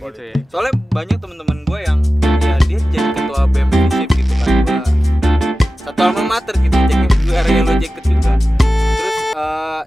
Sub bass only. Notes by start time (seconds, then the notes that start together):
1.87 D2
3.37 C2
3.73 E2
4.11 C2
4.49 A1
4.86 D2
5.23 D2
6.55 C2
6.73 C2
7.11 G1
8.05 D2
8.23 A1
8.60 A1